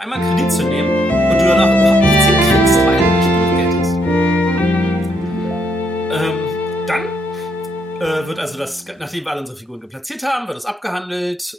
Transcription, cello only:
0.14 0.52 F4 medium
0.50 0.61 E4 medium
0.61 1.08 D4 medium
1.09 1.57 C4 medium
1.56 2.04 G3 medium
2.03 2.40 G4 loud
2.38 2.52 F4 medium
2.51 2.99 E4 loud
3.00 3.76 F4 medium
4.05 4.42 D4 medium
4.46 4.60 C4 medium
4.58 5.15 A#3 medium
5.15 8.19 F3 soft

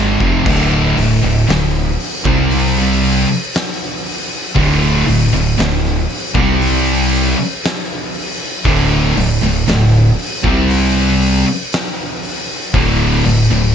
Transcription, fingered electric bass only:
0.00 0.17 G#1 medium
0.21 0.44 F1 medium
0.46 0.94 D1 loud
0.97 1.21 D1 medium
1.23 1.46 D1 medium
1.48 1.96 D1 medium
2.25 3.24 C2 loud
4.56 5.04 D1 loud
5.08 5.31 D1 medium
5.32 5.56 D1 medium
5.58 6.06 D1 medium
6.35 7.33 C2 medium
8.65 9.13 D1 loud
9.17 9.40 D1 medium
9.42 9.65 D1 medium
9.68 10.15 D1 medium
10.44 11.42 C2 loud
12.74 13.22 D1 medium
13.26 13.49 D1 medium
13.51 13.74 D1 medium

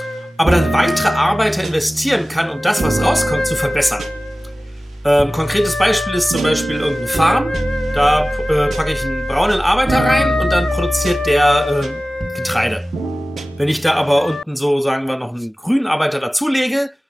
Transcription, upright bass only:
0.00 0.42 A#2 medium
0.47 2.77 D#2 medium
2.80 5.13 G#1 medium
5.18 7.11 A#1 medium
7.14 7.51 A1 medium
7.54 9.84 F1 medium
9.88 12.17 C2 medium
12.21 14.43 F2 medium

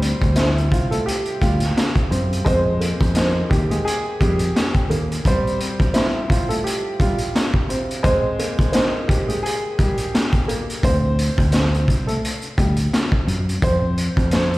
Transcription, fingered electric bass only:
0.00 0.12 D2 loud
0.22 0.72 D2 loud
0.72 1.00 C2 medium
1.42 1.70 D2 medium
2.11 2.40 F#2 medium
2.46 2.91 F2 loud
3.01 3.42 F2 medium
3.51 3.80 D#2 medium
4.21 4.49 F2 medium
4.90 5.19 D#2 medium
10.83 11.28 D2 loud
11.38 11.88 D2 medium
11.88 12.17 C2 medium
12.58 12.87 D2 medium
13.27 13.56 F#2 medium
13.62 14.07 F2 loud
14.17 14.57 F2 medium

